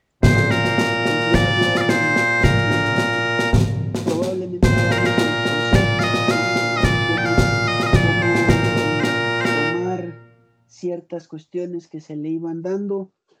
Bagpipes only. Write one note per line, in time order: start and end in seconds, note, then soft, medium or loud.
0.23 3.50 A#2 medium
0.23 0.51 C5 medium
0.51 1.35 A#4 medium
1.35 1.77 D5 loud
1.77 1.89 D5 medium
1.77 1.81 F5 medium
1.89 2.44 C5 medium
2.44 3.50 A#4 medium
4.64 9.70 A#2 medium
4.64 4.92 C5 medium
4.92 4.98 A#4 medium
4.98 5.06 C5 medium
5.06 5.75 A#4 medium
5.75 5.99 D5 medium
5.99 6.03 F5 medium
6.03 6.31 D#5 medium
6.31 6.77 F5 loud
6.77 6.84 D#5 medium
6.84 7.18 D5 loud
7.18 7.26 G5 medium
7.26 7.68 F5 loud
7.68 7.83 D#5 medium
7.83 7.96 D#5 medium
7.83 7.86 F5 medium
7.96 8.22 D5 medium
8.22 8.50 C5 medium
8.50 9.00 A#4 medium
9.00 9.41 A#4 medium
9.00 9.04 C5 medium
9.41 9.70 A#4 medium
9.41 9.45 C5 medium